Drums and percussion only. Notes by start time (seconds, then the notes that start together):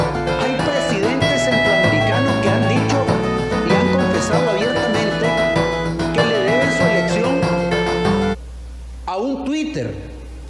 0.14 pandeiro
0.27 pandeiro
0.41 pandeiro
0.59 pandeiro
0.76 pandeiro
0.89 pandeiro
1.03 pandeiro
1.22 pandeiro
1.38 pandeiro
1.51 pandeiro
1.66 pandeiro
1.84 pandeiro
2.01 pandeiro
2.14 pandeiro
2.28 pandeiro
2.46 pandeiro
2.63 pandeiro
2.76 pandeiro
2.90 pandeiro
3.08 pandeiro
3.25 pandeiro
3.38 pandeiro
3.52 pandeiro
3.70 pandeiro
3.87 pandeiro
4.00 pandeiro
4.14 pandeiro
4.33 pandeiro
4.49 pandeiro
4.62 pandeiro
4.76 pandeiro
4.94 pandeiro
5.11 pandeiro
5.24 pandeiro
5.37 pandeiro
5.56 pandeiro
5.73 pandeiro
5.85 pandeiro
5.99 pandeiro
6.18 pandeiro
6.34 pandeiro
6.48 pandeiro
6.61 pandeiro
6.80 pandeiro
6.97 pandeiro
7.10 pandeiro
7.24 pandeiro
7.42 pandeiro
7.59 pandeiro
7.72 pandeiro
7.86 pandeiro
8.05 pandeiro
8.21 pandeiro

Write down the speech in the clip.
hay presidentes centroamericanos que han dicho y han confesado abiertamente que le deben su elección a un Twitter